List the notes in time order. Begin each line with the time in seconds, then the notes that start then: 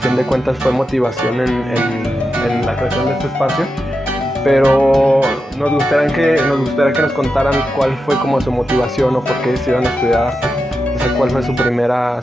Already playing: A1 A2
0.02 D3 A3 D4 F#4 D5 A5
0.18 D4
0.31 D2 D3
0.60 D3 A3 D4 F#4 D5 A5
0.74 D4 F#4
0.88 A1 D3
1.04 A4
1.17 C#3 A3 F#4 C#5 D5 A5
1.32 A#4
1.46 B1 B2 B4
1.76 D3 B3 D4 F#4 D5 F#5
1.90 D4 F#4 C#5
2.05 F#1 F#2 D5
2.20 D#5
2.33 D3 B3 D4 F#4 D5 E5 F#5
2.49 F#5
2.62 G1 G2 G5
2.78 E5
2.90 G3 B3 D4 G4 D5 G5
3.07 F#5
3.20 D2 D3 G5
3.35 F#5
3.49 G3 B3 D4 G4 D5 E5 G5
3.63 D4 G4 C#5
3.77 G1 G2 D5
3.93 E5
4.06 G3 B3 D4 G4 D5 G5
4.21 D4 G4 E5
4.35 B1 B2 D5
4.49 C#5
4.64 C#2 C#3 B3 G4 B4 D5 G5
4.79 A4
4.93 D2 D3 F#4
5.08 A4
5.22 D3 A3 D4 F#4 D5 A5
5.38 D4 F#4
5.51 A1 A2
5.66 G5
5.79 D3 A3 D4 F#4 D5 F#5 A5
5.95 E5
6.08 B1 B2 D5
6.23 E5
6.36 D3 B3 D4 F#4 C#5 D5 F#5
6.53 B4
6.66 F#2 B2 D5
6.94 A2 B3 F#4 D5 F#5
7.09 C#5
7.24 G1 G2 B4
7.40 C#5
7.52 G3 B3 D4 G4 D5 E5 G5
7.67 C#5
7.80 D2 D3 B4
8.10 G3 B3 D4 G4 D5 G5
8.40 G1 G2
8.68 G3 B3 D4 G4 D5 G5
8.83 D4 G4 C#5
8.98 D2 D3 B4
9.26 G3 B3 D4 G4 D5 E5 G5
9.39 C#5
9.55 D2 D3 D5
9.69 E5
9.82 E2 D3 A3 D4 F#4 D5 F#5 A5
9.86 F#4
9.97 G5
10.13 D2 A2 F#5
10.28 E5
10.42 C#2 D3 A3 D4 F#4 D5 A5
10.57 D4 F#4 C#5
10.71 B1 B2 D5
10.86 C#5
10.99 D3 B3 D4 F#4 D5 F#5
11.15 D#5
11.28 F#1 B2 E5
11.44 F#5
11.57 A2 B3 D4 F#4 D5 F#5 G5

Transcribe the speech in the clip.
fin de cuentas fue motivación en, en- en la creación de este espacio. Pero nos gustaría, que, nos gustaría que nos contaran cuál fue como su motivación o por qué decidieron estudiar arte. O sea, cuál fue su, primera,